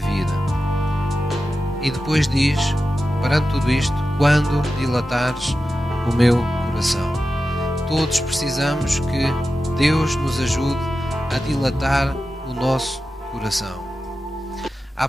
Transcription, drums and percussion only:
0.28 cabasa
0.48 kick, cabasa
1.11 cabasa
1.31 snare, cabasa
1.53 cabasa
1.94 cabasa
2.14 kick, cabasa
2.36 cabasa
2.77 cabasa
2.98 cabasa
3.61 cabasa
3.81 kick, cabasa
4.44 cabasa
4.65 snare, cabasa
4.86 cabasa
5.28 cabasa
5.48 kick, cabasa
5.69 cabasa
6.11 cabasa
6.31 cabasa
6.94 cabasa
7.14 kick, cabasa
7.78 cabasa
7.98 snare, cabasa
8.19 cabasa
8.61 cabasa
8.81 kick, cabasa
9.03 cabasa
9.44 cabasa
9.65 cabasa
9.86 cabasa
10.28 cabasa
10.48 kick, cabasa
10.69 cabasa
11.11 cabasa
11.31 snare, cabasa
11.53 cabasa
11.95 cabasa
14.65 snare

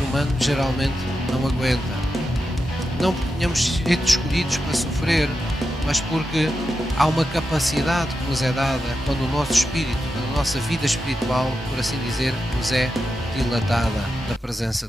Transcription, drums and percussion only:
0.20 crash
0.30 kick
0.41 snare, crash
0.63 kick, crash
0.85 kick, crash
1.07 snare, crash
1.29 snare, crash
1.50 kick, crash
1.71 kick, crash
1.93 crash
2.03 kick
2.15 snare, crash
2.36 kick, crash
2.58 kick, crash
2.79 snare, crash
3.00 snare, crash
3.21 kick, crash
3.42 kick, crash
3.65 crash
3.76 kick
3.86 snare, crash
4.08 kick, crash
4.30 kick, crash
4.51 snare, crash
4.74 snare, crash
4.95 kick, crash
5.17 kick, crash
5.40 crash
5.50 kick
5.62 snare, crash
5.82 kick, crash
6.48 snare
6.59 snare
6.69 snare
6.79 snare
6.90 kick, crash
7.34 open hi-hat
7.77 snare, open hi-hat
8.20 open hi-hat
8.63 open hi-hat
9.06 kick, open hi-hat
9.50 snare, open hi-hat
9.93 kick, open hi-hat
10.15 snare
10.36 kick, open hi-hat
10.79 open hi-hat
11.22 snare, open hi-hat
11.65 open hi-hat
12.09 open hi-hat
12.52 kick, open hi-hat
12.96 snare, open hi-hat
13.40 kick, snare
13.62 mid tom
13.73 floor tom
13.84 kick, open hi-hat, crash
14.28 open hi-hat

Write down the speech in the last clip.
humano geralmente não aguenta. Não porque tenhamos sido escolhidos para sofrer, mas porque há uma capacidade que nos é dada quando o nosso espírito, quando a nossa vida espiritual, por assim dizer, nos é dilatada na presença